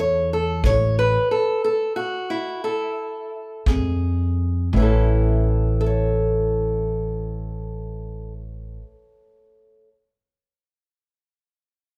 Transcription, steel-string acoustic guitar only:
Already playing: A2
0.00 C#5
0.33 A4
0.64 A2 C#5
0.99 B4
1.31 A4
1.64 A4
1.96 F#4
2.30 E4
2.64 A4
3.67 A#2 G#4
4.74 A2 E3 C#4
4.80 E4 A4
5.81 A4
5.86 C#5

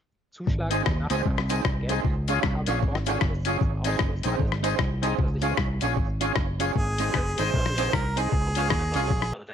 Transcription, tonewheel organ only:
0.70 C4 D#4 G#4
1.10 C4 D#4 G#4
1.49 C4 D#4 G#4
1.89 C4 D#4 G#4
2.28 C#4 F4 G#4
2.67 C#4 F4 G#4
3.06 C#4 F4 G#4
3.45 C#4 F4 G#4
3.84 C4 D#4 G#4
4.24 C4 D#4 G#4
4.63 C4 D#4 G#4
5.02 C4 D#4 G#4
5.43 C#4 F4 G#4
5.82 C#4 F4 G#4
6.21 C#4 F4 G#4
6.60 C#4 F4 G#4
6.99 C4 D#4 G#4
7.38 C4 D#4 G#4
7.78 C4 D#4 G#4
8.17 C4 D#4 G#4
8.56 C#4 F4 G#4
8.96 C#4 F4 G#4

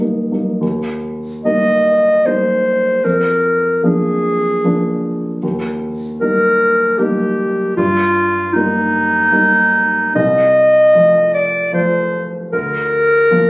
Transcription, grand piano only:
0.00 G3 A#3 D#4
0.31 G3 A#3 D#4
0.61 D#2
1.45 G3 A#3 D#4
2.26 G3 A#3 D#4
3.04 F2
3.83 F3 A#3 D4
4.64 F3 A#3 D4
5.43 D#2
6.21 G3 A#3 D#4
6.99 G3 A#3 D#4
7.77 G2
8.55 G3 A#3 D#4
9.32 G3 A#3 D#4
10.16 C2
10.95 F3 A3 F4
11.72 F3 A3 F4
12.53 D2
13.31 F3 A#3 F4

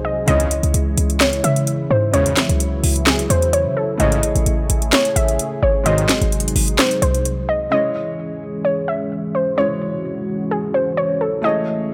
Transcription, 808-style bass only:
Already playing: C2
0.28 C#2
0.63 C#2
0.74 C#2
0.97 C#2
1.44 C#3
1.90 G#2
2.14 D#2
2.49 C#2
2.83 C#2
3.30 E2
3.66 C#3
4.00 A1
4.35 A1
4.46 A1
4.70 A1
5.16 A1
5.63 G#1
6.21 G#1
6.56 G#1
7.02 C2

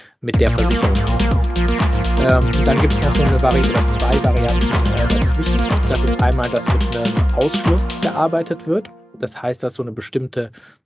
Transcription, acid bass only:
0.34 A#2
0.46 A#2
0.58 F3
0.71 A#3
0.83 G#3
0.95 G#2
1.07 A#2
1.20 A#3
1.31 A#2
1.56 F3
1.68 A#3
1.80 G#3
1.93 G#2
2.17 A#3
2.29 A#2
2.41 A#2
2.53 F3
2.66 A#3
2.78 G#3
2.90 G#2
3.02 A#2
3.15 A#3
3.26 A#2
3.51 F3
3.63 A#3
3.75 G#3
3.88 G#2
4.12 A#3
4.24 A#2
4.37 A#2
4.48 F3
4.61 A#3
4.73 G#3
4.85 G#2
4.97 A#2
5.10 A#3
5.22 A#2
5.46 F3
5.59 A#3
5.70 G#3
5.83 G#2
6.07 A#3

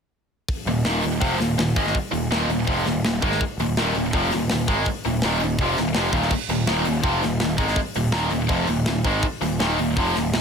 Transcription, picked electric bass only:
0.66 D#1
0.85 D#1
1.04 D#1
1.22 F1
1.40 D#1
1.58 D#1
1.77 G#1
2.13 D#1
2.29 D#1
2.47 D#1
2.68 F1
2.86 D#1
3.04 D#1
3.22 G#1
3.58 D#1
3.77 D#1
3.95 D#1
4.13 F1
4.33 D#1
4.52 D#1
4.69 G#1
5.06 D#1
5.24 D#1
5.42 D#1
5.59 F1
5.78 D#1
5.96 F1
6.13 D#1
6.49 D#1
6.68 D#1
6.86 D#1
7.03 F1
7.23 D#1
7.41 D#1
7.59 G#1
7.96 D#1
8.13 D#1
8.32 D#1
8.49 F1
8.68 D#1
8.87 D#1
9.04 G#1
9.42 D#1
9.60 D#1
9.79 D#1
9.97 F1
10.16 D#1
10.33 D#1

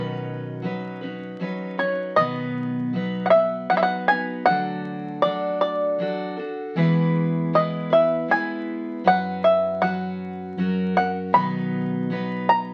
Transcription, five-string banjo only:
Already playing: B4
1.79 C#5
2.16 D#5
3.26 F#5
3.30 E5
3.70 F#5
3.77 E5
3.83 F#5
4.08 G#5
4.46 F#5
5.22 D5
5.61 D5
7.55 D#5
7.93 E5
8.31 G#5
9.07 F#5
9.44 E5
9.82 F#5
10.97 F#5
11.34 B5
12.49 A#5

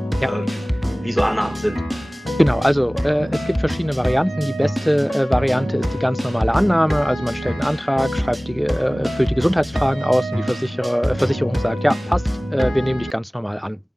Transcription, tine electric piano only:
Already playing: G#2 F#3 G#3 B3 D#4
0.82 G#2 F#3 G#3 B3 D#4
1.17 C#2 E3 G#3 B3 D#4
2.24 C#2 E3 G#3 B3 D#4
3.18 C#2 D#3 E3 G#3 B3
4.02 G#2 F#3 A#3 B3 D#4
5.30 G#2 F#3 A#3 B3 D#4
5.48 G#2 F#3 G#3 B3 D#4
6.54 G#2 F#3 G#3 B3 D#4
6.88 C#2 E3 G#3 B3 D#4
7.96 C#2 E3 G#3 B3 D#4
8.89 C#2 D#3 E3 G#3 B3
9.73 G#2 F#3 A#3 B3 D#4
11.01 G#2 F#3 A#3 B3 D#4
11.19 G#2 F#3 G#3 B3 D#4
12.25 G#2 F#3 G#3 B3 D#4
12.59 C#2 E3 G#3 B3 D#4

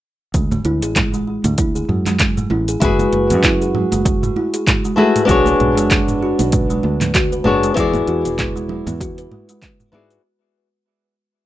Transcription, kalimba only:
0.35 G#3
0.52 A3
0.65 E4
0.83 G#4
0.97 G#3
1.14 G#3
1.28 G#3
1.45 A3
1.59 E4
1.75 G#4
1.89 G#3
2.06 G#3
2.20 G#3
2.37 A3
2.51 E4
2.69 G#4
2.82 G#3
3.00 G#3
3.13 G#3
3.31 A3
3.44 E4
3.62 G#4
3.75 G#3
3.92 G#3
4.06 G#3
4.23 A3
4.37 E4
4.54 G#4
4.67 G#3
4.85 G#3
4.99 G#3
5.16 A3
5.29 F#4
5.47 B4
5.60 G#3
5.77 G#3
5.91 G#3
6.09 B3
6.23 F#4
6.39 B4
6.53 G#3
6.70 G#3
6.84 G#3
7.01 B3
7.15 F#4
7.32 B4
7.46 G#3
7.63 G#3
7.77 G#3
7.95 B3
8.08 F#4
8.25 B4
8.39 G#3
8.56 G#3
8.70 G#3
8.87 B3
9.01 F#4
9.19 B4
9.33 G#3
9.50 G#3
9.63 G#3
9.80 B3
9.94 F#4
10.11 B4

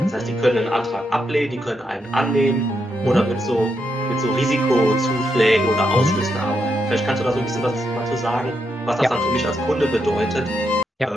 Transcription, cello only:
0.17 A#2
1.10 A#2
2.02 A#2
2.69 G#2
2.91 G2
3.35 G#2
3.57 A#2
3.79 C3
5.55 G2
6.42 G#2
7.32 A#2
9.14 E2
10.03 F2
10.47 D#2

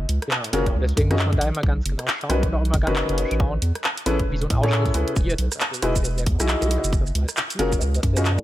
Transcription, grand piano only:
0.53 C#4 F4 F#4 G#4 A#4
1.11 C#4 F4 F#4 G#4 D#5
2.29 C#4 D#4 F#4 A#4 B4
2.87 C#4 D#4 F#4 A#4 B4
4.06 C#4 E4 G#4 A4 B4
4.64 C#4 E4 G#4 A4 C#5
4.94 C#4 E4 G#4 A4 B4
5.83 D#4 E4 F#4 G#4 B4
6.40 D#4 E4 F#4 G#4 D#5
7.59 C#4 F4 F#4 G#4 A#4
8.16 C#4 F4 F#4 G#4 D#5

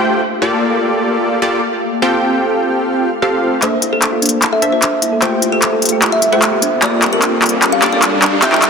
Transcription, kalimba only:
3.62 C5
3.93 A4
4.53 E5
4.72 C5
5.22 C5
5.52 A4
6.12 E5
6.33 C5
6.82 D5
7.13 A#4
7.72 F5
7.92 D5
8.42 E5

